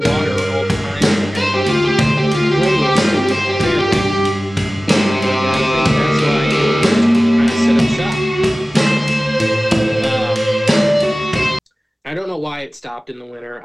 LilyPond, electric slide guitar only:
\new Staff \with { instrumentName = "Electric slide guitar" } { \time 12/8 \key g \minor \tempo 4. = 62 bes'4 r4 c''16 g'16 f'16 g'16 c''16 g'16 f'16 g'16 c''16 g'16 f'16 g'16 c''16 g'16 f'16 g'16 | g'8 r4 <g' c''>8 <g' c''>8 <g' c''>8 <g' bes'>8 <g' bes'>8 <g' bes'>8 <bes g'>8 <bes g'>8 <bes g'>8 | fis'4 r8 c''2. d''8 fis'8 c''8 | }